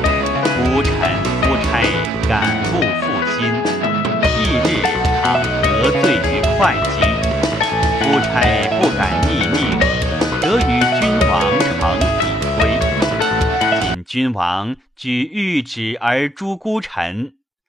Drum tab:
CC |--------------|--------------|--------------|x-------------|
RD |x-x-x-x-x-x-x-|x-x-x-x-x-x-x-|--------------|--x-x-x-x-x-x-|
SD |----o---o---o-|--o-o-----o-o-|--------o-----|----o-o-------|
T2 |--------------|--------------|----------o---|--------------|
FT |--------------|--------------|------------o-|--------------|
BD |o-----o-o-----|o-o-----o-----|--------------|o-o-----o-----|

CC |--------------|--------------|--------------|x-------------|
RD |x-x-x-x-x-x-x-|x-x-x-x-x-x-x-|x-x-x-x-x-x---|--x-x-x-x-x-x-|
SD |--o-o-o-------|----o-o-o-----|----o-o-o--o--|----o-o---o-o-|
T2 |--------------|--------------|--------------|--------------|
FT |--------------|--------------|-------------o|--------------|
BD |o-----o-o-----|o-o-----o-----|o-----o-o-----|o-o-----o-----|

CC |--------------|--------------|
RD |x-x-x-x-x-x-x-|x-x-x-x-x-x-x-|
SD |----o---o-o---|----o-o-----o-|
T2 |--------------|--------------|
FT |--------------|--------------|
BD |o-----o-o-----|o-o-----o-----|